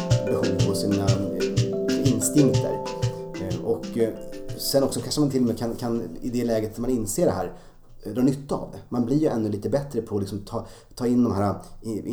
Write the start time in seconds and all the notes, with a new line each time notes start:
Already playing: F3 A5
0.11 D5, shekere
0.27 G4 B4
0.43 C4 F4, shekere
0.59 A4 D5, shekere
0.75 D5
0.91 G3, shekere
1.08 D5, shekere
1.24 B4
1.40 G4, shekere
1.57 shekere
1.73 E5
1.88 C4, shekere
2.05 shekere
2.21 D5
2.38 G4 C5, shekere
2.54 A5, shekere
2.70 A5
2.86 E3 B4, shekere
3.02 B4, shekere
3.18 G4
3.34 E4, shekere
3.51 shekere
3.67 C5
3.83 G3, shekere
4.00 E5
4.16 A4 C5
4.32 D4 G4, shekere
4.48 B4 E5, shekere
4.65 E5
4.81 E3 B4, shekere
4.98 shekere
5.14 G4
5.30 E4, shekere
5.47 shekere
5.78 G3, shekere
5.95 E5, shekere
6.11 A4 C5
6.27 D4 G4, shekere
6.43 B4 E5, shekere
6.60 E5
6.75 C4 G5, shekere
6.92 G5, shekere
7.09 E5
7.24 C5, shekere
7.41 shekere
7.57 A5
7.73 F3, shekere
7.89 D5, shekere
8.05 G4 B4
8.22 C4 F4, shekere
8.38 A4 D5, shekere
8.55 D5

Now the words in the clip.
behov och sina ehm, liksom, instinkter. Och eh, sen också kanske man till och med kan, kan i det läget man inser det här eh, dra nytta av det. Man blir ju ännu lite bättre på att liksom ta, ta in de här eh,